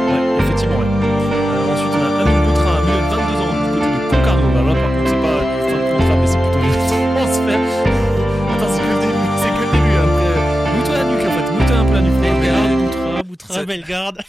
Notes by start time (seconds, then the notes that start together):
Already playing: F1 F2 F3 A3 A4 C5 F5 C6
0.07 C4 F4 A4
0.38 G1 G2 D3 G3 A#3 D4 A#4 D5 G5 D6
0.71 G3
1.01 G3 A#3 D4 A#4
1.31 G2 D3 G3 A#3 D4 A#4
1.64 A#3
1.94 G3 A#3 D4 A#4
2.25 D2 D3 F3 D4 F4 A4 F5
2.56 F3
2.87 F3 A3 D4 F4 A4
3.18 D3 F3 D4 F4 A4
3.49 A3
3.81 D4 F4 A4
4.12 C2 C3 G3 C4 E4 G4 C5 E5 C6
4.43 G3
4.74 G3 C4 E4 C5
5.05 C3 G3 C4 E4 C5
5.37 C4
5.68 C4 E4 C5
5.98 F1 F2 F3 C4 F4 A4 F5
6.30 F3
6.61 F3 A3 C4 F4 A4
6.92 F3 C4 F4 A4
7.23 A3
7.54 C4 F4 A4
7.85 G1 G2 D3 G3 A#3 D4 A#4 D5 G5 D6
8.17 G3
8.47 G3 A#3 D4 A#4
8.78 G2 D3 G3 A#3 D4 A#4
9.10 A#3
9.42 G3 A#3 D4 A#4
9.72 D2 D3 F3 D4 F4 A4 F5
10.04 F3
10.35 F3 A3 D4 F4 A4
10.66 D3 F3 D4 F4 A4
10.96 A3
11.28 D4 F4 A4
11.58 C2 C3 G3 C4 E4 G4 C5 E5 C6
11.91 G3
12.22 G3 C4 E4 G4
12.53 C3 G3 C4 E4 G4
12.86 C4
13.16 E4 G4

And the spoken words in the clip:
Ouais effectivement ouais. Euh, ensuite, on a Amine Boutra, un milieu de 22 ans du côté de Concarneau. Alors là, par contre, c'est pas du fin de contrat, mais c'est plutôt du transfert. Attends, c'est que le début. C'est que le début. Après, euh, mouille-toi la nuque, en fait. Mouille-toi un peu la nuque, Franck. Non, mais- Bellegarde, Boutra, Boutra, C'est- Bellegarde.